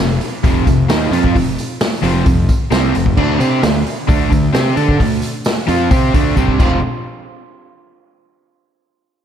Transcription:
0.00 0.19 F1 medium
0.00 0.16 F2 medium
0.00 0.16 C3 medium
0.21 open hi-hat medium
0.21 tambourine soft
0.43 0.65 F1 loud
0.43 0.66 F2 medium
0.43 0.66 C3 loud
0.43 0.66 F3 medium
0.43 kick loud
0.43 open hi-hat medium
0.43 tambourine medium
0.67 0.88 F1 medium
0.67 0.85 F2 medium
0.67 0.85 C3 medium
0.67 kick medium
0.67 open hi-hat medium
0.67 tambourine medium
0.89 1.10 D#2 medium
0.89 1.12 D#3 medium
0.89 1.12 A#3 medium
0.89 1.12 D#4 medium
0.89 snare loud
0.89 open hi-hat medium
0.89 tambourine medium
1.11 1.33 F2 loud
1.11 1.34 F3 medium
1.11 1.34 C4 medium
1.11 1.35 F4 medium
1.11 open hi-hat medium
1.11 tambourine medium
1.24 kick medium
1.35 1.56 F1 medium
1.35 1.53 F2 medium
1.35 1.53 C3 medium
1.35 kick medium
1.35 open hi-hat medium
1.58 open hi-hat medium
1.58 tambourine medium
1.81 snare loud
1.81 open hi-hat medium
1.81 tambourine medium
2.03 2.24 F1 medium
2.03 2.25 F2 medium
2.03 2.25 C3 medium
2.03 2.26 F3 loud
2.03 open hi-hat medium
2.03 tambourine soft
2.26 2.47 F1 medium
2.26 2.44 F2 medium
2.26 2.44 C3 medium
2.26 kick loud
2.26 open hi-hat medium
2.26 tambourine medium
2.49 kick medium
2.49 open hi-hat medium
2.49 tambourine medium
2.71 2.93 C2 medium
2.71 2.93 C3 medium
2.71 2.94 G3 medium
2.71 2.94 C4 loud
2.71 snare loud
2.71 open hi-hat medium
2.71 tambourine medium
2.94 3.16 F1 medium
2.94 3.12 F2 medium
2.94 3.12 C3 medium
2.94 open hi-hat medium
2.94 tambourine medium
3.06 kick medium
3.17 3.38 D2 loud
3.17 3.39 D3 medium
3.17 3.39 A3 medium
3.17 3.39 D4 loud
3.17 kick medium
3.17 crash medium
3.39 3.61 C3 medium
3.39 3.62 C4 medium
3.39 3.62 G4 medium
3.39 3.62 C5 loud
3.39 open hi-hat medium
3.39 tambourine medium
3.62 3.84 D2 medium
3.62 3.81 D3 medium
3.62 3.81 A3 medium
3.62 snare loud
3.62 open hi-hat medium
3.62 tambourine loud
3.86 open hi-hat medium
3.86 tambourine soft
4.07 4.30 D2 medium
4.07 4.29 D3 loud
4.07 4.29 A3 loud
4.07 4.31 D4 loud
4.07 kick loud
4.07 open hi-hat medium
4.07 tambourine medium
4.30 4.52 D2 medium
4.30 4.49 D3 medium
4.30 4.49 A3 medium
4.30 kick medium
4.30 open hi-hat medium
4.30 tambourine medium
4.53 4.75 C3 medium
4.53 4.76 C4 medium
4.53 4.76 G4 medium
4.53 4.76 C5 loud
4.53 snare loud
4.53 open hi-hat medium
4.53 tambourine medium
4.76 4.98 D3 loud
4.76 4.99 D4 medium
4.76 4.99 A4 medium
4.76 4.99 D5 medium
4.76 open hi-hat medium
4.76 tambourine medium
4.89 kick medium
4.99 5.21 D2 medium
4.99 5.17 D3 medium
4.99 5.18 A3 medium
4.99 kick medium
4.99 open hi-hat medium
4.99 tambourine soft
5.22 open hi-hat medium
5.22 tambourine medium
5.45 snare loud
5.45 open hi-hat medium
5.45 tambourine loud
5.68 5.89 F2 medium
5.68 5.90 F3 medium
5.68 5.89 C4 medium
5.68 5.90 F4 medium
5.68 open hi-hat medium
5.68 tambourine soft
5.91 6.12 C3 medium
5.91 6.13 C4 loud
5.91 6.13 G4 medium
5.91 6.13 C5 loud
5.91 kick loud
5.91 open hi-hat medium
5.91 tambourine medium
6.14 6.35 D2 medium
6.14 6.36 D3 medium
6.14 6.36 A3 medium
6.14 6.36 D4 medium
6.14 kick medium
6.14 open hi-hat medium
6.14 tambourine medium
6.37 6.58 C2 medium
6.37 6.58 C3 medium
6.37 6.59 G3 medium
6.37 6.59 C4 loud
6.37 kick medium
6.37 tambourine medium
6.48 kick medium
6.58 6.81 F1 loud
6.58 6.77 F2 medium
6.58 6.77 C3 medium
6.58 6.77 F3 loud
6.58 6.78 G#3 medium
6.58 6.78 C4 medium
6.58 6.78 F4 loud
6.58 kick loud
6.58 crash medium
6.58 tambourine medium

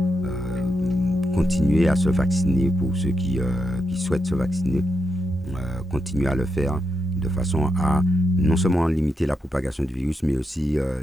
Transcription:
0.00 5.32 F#2 medium
0.00 5.33 F#3 medium
0.00 5.35 F#4 medium
0.00 5.35 C#5 medium
0.00 5.36 C#5 medium
0.00 5.34 G#5 medium
5.34 8.72 F#2 medium
5.34 8.72 F#3 medium

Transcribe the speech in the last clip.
euh, continuer à se vacciner pour ceux qui, qui souhaitent se vacciner, continuer à le faire de façon à non seulement limiter la propagation du virus, mais aussi